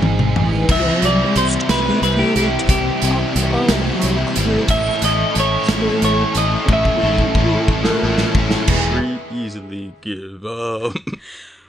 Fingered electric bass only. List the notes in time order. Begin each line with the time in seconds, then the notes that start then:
0.02 G#1
0.36 A1
0.69 C2
1.03 C2
1.36 C2
1.69 C2
2.02 C2
2.36 C2
2.69 C2
3.02 C2
3.36 C2
3.69 C2
4.03 C2
4.37 G#1
4.68 A1
5.02 A1
5.36 A1
5.69 A1
6.02 A1
6.35 A1
6.68 A1
7.03 A1
7.35 A1
7.68 A1
8.03 A1
8.35 A1
8.68 E1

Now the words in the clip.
We'll almost kick it off of a cliff. Spoiler. We will very easily give up.